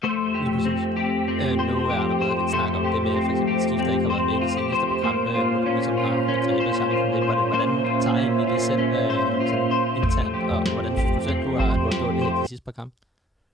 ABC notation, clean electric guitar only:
X:1
M:4/4
L:1/16
Q:1/4=96
K:F
V:1 name="Clean electric guitar"
[A,c]2 G2 C2 G2 C2 c2 G2 c2 | [A,c]2 G2 C2 G2 C2 c2 F G c2 | [B,c]2 F2 _D2 F2 D2 c2 F2 c2 | [B,c]2 F2 _D2 F2 D2 c2 F2 c2 |
[A,c]2 G2 C2 G2 C2 c2 G2 c2 |]